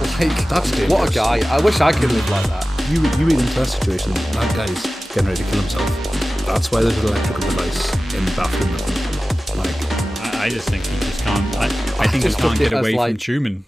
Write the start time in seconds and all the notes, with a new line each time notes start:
Already playing: G1
0.04 snare, closed hi-hat, ride, cabasa
0.21 A#1, closed hi-hat, ride, cabasa
0.30 snare
0.39 kick, closed hi-hat, ride, cabasa
0.56 G1, closed hi-hat, ride
0.64 snare, cabasa
0.73 snare, closed hi-hat, ride, cabasa
0.81 snare
0.90 closed hi-hat, ride, cabasa
0.99 snare
1.07 kick, closed hi-hat, ride, cabasa
1.16 snare
1.24 G#1, closed hi-hat, ride, cabasa
1.41 D2, snare, closed hi-hat, ride, cabasa
1.59 snare, closed hi-hat, ride, cabasa
1.67 snare
1.76 kick, closed hi-hat, ride, reverse cymbal, cabasa
1.93 kick, snare, closed hi-hat, ride, cabasa
2.01 C#2, snare, cabasa
2.10 snare, closed hi-hat, ride, cabasa
2.19 snare, ride
2.27 G2, snare, closed hi-hat, ride, cabasa
2.36 snare, ride
2.44 G1, kick, closed hi-hat, ride, cabasa
2.62 closed hi-hat, ride, cabasa
2.79 snare, closed hi-hat, ride, cabasa
2.96 A#1, closed hi-hat, ride, cabasa
3.04 G3 D4 A#4, snare
3.13 kick, closed hi-hat, ride, cabasa
3.30 G1, closed hi-hat, ride
3.39 snare, cabasa
3.47 snare, closed hi-hat, ride, cabasa
3.56 snare
3.64 snare, closed hi-hat, ride, cabasa
3.73 snare
3.82 kick, closed hi-hat, ride, cabasa
3.90 snare
3.99 G#1, closed hi-hat, ride, cabasa
4.16 D2, snare, closed hi-hat, ride, cabasa
4.33 snare, closed hi-hat, ride, cabasa
4.42 G3 D4 A#4, snare
4.50 kick, closed hi-hat, ride, cabasa
4.67 snare, closed hi-hat, ride
4.76 snare, cabasa
4.84 snare, closed hi-hat, ride, cabasa
4.93 snare
5.02 closed hi-hat, ride, cabasa
5.10 snare
5.19 G1, kick, closed hi-hat, ride, cabasa
5.36 closed hi-hat, ride, cabasa
5.53 snare, closed hi-hat, ride, cabasa
5.70 A#1, closed hi-hat, ride, cabasa
5.79 G3 D4 A#4, snare
5.87 kick, closed hi-hat, ride, cabasa
6.04 G1, closed hi-hat, ride
6.13 snare, cabasa
6.22 snare, closed hi-hat, ride, cabasa
6.30 snare
6.39 snare, closed hi-hat, ride, cabasa
6.47 snare
6.56 kick, closed hi-hat, ride, cabasa
6.64 snare
6.73 G#1, closed hi-hat, ride, cabasa
6.82 cabasa
6.90 D2, snare, closed hi-hat, ride, cabasa
7.07 snare, closed hi-hat, ride, cabasa
7.16 G3 D4 A#4, snare
7.24 kick, closed hi-hat, ride, cabasa
7.42 F1 G3 D4 A#4, snare, closed hi-hat, ride, cabasa
7.50 snare, cabasa
7.59 snare, closed hi-hat, ride, cabasa
7.67 snare
7.76 snare, closed hi-hat, ride, cabasa
7.80 snare, ride
7.84 snare, ride
7.89 snare, ride
7.93 G1, kick, closed hi-hat, ride, cabasa
8.10 closed hi-hat, ride, cabasa
8.27 snare, closed hi-hat, ride, cabasa
8.44 A#1, closed hi-hat, ride, cabasa
8.53 G3 D4 A#4, snare
8.62 kick, closed hi-hat, ride, cabasa
8.79 G1, closed hi-hat, ride
8.87 snare, cabasa
8.96 snare, closed hi-hat, ride, cabasa
9.04 snare
9.13 snare, closed hi-hat, ride, cabasa
9.21 snare
9.30 kick, closed hi-hat, ride, cabasa
9.39 snare
9.47 G#1, closed hi-hat, ride, cabasa
9.64 D2, snare, closed hi-hat, ride, cabasa
9.82 snare, closed hi-hat, ride, cabasa
9.90 G3 D4 A#4, snare
9.99 kick, closed hi-hat, ride, cabasa
10.16 snare, closed hi-hat, ride
10.24 snare, cabasa
10.33 snare, closed hi-hat, ride, cabasa
10.42 snare
10.50 closed hi-hat, ride, cabasa
10.59 snare
10.67 G1, kick, closed hi-hat, ride, cabasa
10.84 closed hi-hat, ride, cabasa
11.02 snare, closed hi-hat, ride, cabasa
11.19 A#1, closed hi-hat, ride, cabasa
11.27 G3 D4 A#4, snare
11.36 kick, closed hi-hat, ride, cabasa
11.53 G1, closed hi-hat, ride
11.62 snare, cabasa
11.70 snare, closed hi-hat, ride, cabasa
11.79 snare
11.87 snare, closed hi-hat, ride, cabasa
11.96 snare
12.04 kick, closed hi-hat, ride, cabasa
12.13 snare, ride
12.21 G#1, snare, closed hi-hat, ride, cabasa
12.30 ride
12.39 D2, snare, closed hi-hat, ride, cabasa
12.47 snare
12.56 snare, closed hi-hat, ride, cabasa
12.64 snare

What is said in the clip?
Like That's dangerous. what a guy! I wish I could mean- live like that. You re- you read into that situation. That guy's getting ready to kill himself. That's why there's an electrical device in the bathroom with him. Like I, I just think he just can't. I, I I think he just took can't get it as, away from like, Truman